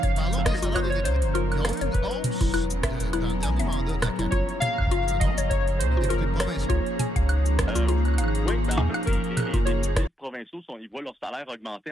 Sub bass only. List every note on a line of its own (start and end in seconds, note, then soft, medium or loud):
0.03 0.54 F#1 loud
0.63 1.07 F#1 medium
1.05 1.23 C#2 loud
1.22 1.72 F#1 loud
1.81 1.90 F#1 loud
1.94 2.05 E1 loud
2.41 2.91 E1 medium
3.00 3.44 E1 medium
3.43 3.61 B1 loud
3.60 4.10 E1 loud
4.19 4.28 E1 loud
4.32 4.43 F#1 loud
4.78 5.29 F#1 loud
5.38 5.82 F#1 medium
5.80 5.99 C#2 loud
5.97 6.48 F#1 loud
6.57 6.65 F#1 loud
6.70 6.81 C#2 loud
7.16 7.66 C#2 loud
7.75 8.20 C#2 medium
8.18 8.79 G#1 medium
8.78 8.89 F2 medium
9.07 9.18 F#1 loud
9.54 10.04 F#1 medium